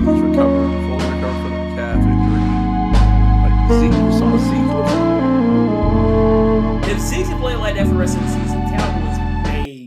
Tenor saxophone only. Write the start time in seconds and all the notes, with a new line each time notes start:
0.06 D#4
0.37 C#4
3.69 A#3
3.93 A3
4.18 A#3
4.39 C4
4.69 D4
4.94 E4
5.19 C4
5.40 A#3
5.68 G#3
5.90 A3